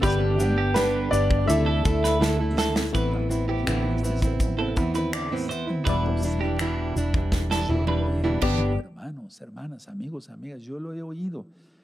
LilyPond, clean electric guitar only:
\new Staff \with { instrumentName = "Clean electric guitar" } { \time 4/4 \key a \dorian \tempo 4 = 82 b'16 r8 g'8. r8. a'16 r16 b'16 r8 a'16 r16 | b'16 r8 g'8. r8. a'16 r16 b'16 d''16 r16 c''16 r16 | b'16 r8 g'8. r8. a'16 r16 b'16 r8 g'8 | r1 | }